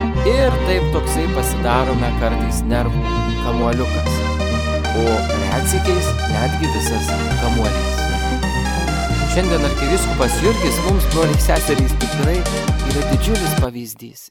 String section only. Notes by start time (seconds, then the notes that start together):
0.14 D#3 G3 C4 G4
0.48 D#3 G3 C4 G4
0.93 D#3 G3 C4 G4
1.04 D#3 G3 C4 G4
1.26 D#3 G3 C4 G4
1.37 D#3 G3 C4 G4
1.71 D#3 G3 C4 G4
1.93 D3 F3 A#3 F4
2.27 D3 F3 A#3 F4
2.72 D3 F3 A#3 F4
2.83 D3 F3 A#3 F4
3.05 D3 F3 A#3 F4
3.16 D3 F3 A#3 F4
3.50 D3 F3 A#3 F4
3.72 D#3 G3 A#3 G4
4.06 D#3 G3 A#3 G4
4.51 D#3 G3 A#3 G4
4.62 D#3 G3 A#3 G4
4.84 D#3 G3 A#3 G4
4.96 D#3 G3 A#3 G4
5.29 D#3 G3 A#3 G4
5.52 D#3 G3 A#3 G4
5.85 D#3 G3 A#3 G4
6.30 D#3 G3 A#3 G4
6.41 D#3 G3 A#3 G4
6.64 D#3 G3 A#3 G4
6.75 D#3 G3 A#3 G4
7.08 D#3 G3 A#3 G4
7.31 D#3 G3 C4 G4
7.64 D#3 G3 C4 G4
8.09 D#3 G3 C4 G4
8.20 D#3 G3 C4 G4
8.43 D#3 G3 C4 G4
8.54 D#3 G3 C4 G4
8.87 D#3 G3 C4 G4
9.10 D3 F3 A#3 F4
9.43 D3 F3 A#3 F4
9.88 D3 F3 A#3 F4
9.99 D3 F3 A#3 F4
10.22 D3 F3 A#3 F4
10.33 D3 F3 A#3 F4
10.66 D3 F3 A#3 F4
10.89 D#3 G3 A#3 G4
11.23 D#3 G3 A#3 G4
11.67 D#3 G3 A#3 G4
11.78 D#3 G3 A#3 G4
12.01 D#3 G3 A#3 G4
12.12 D#3 G3 A#3 G4
12.46 D#3 G3 A#3 G4
12.68 D#3 G3 A#3 G4
13.02 D#3 G3 A#3 G4
13.46 D#3 G3 A#3 G4
13.58 D#3 G3 A#3 G4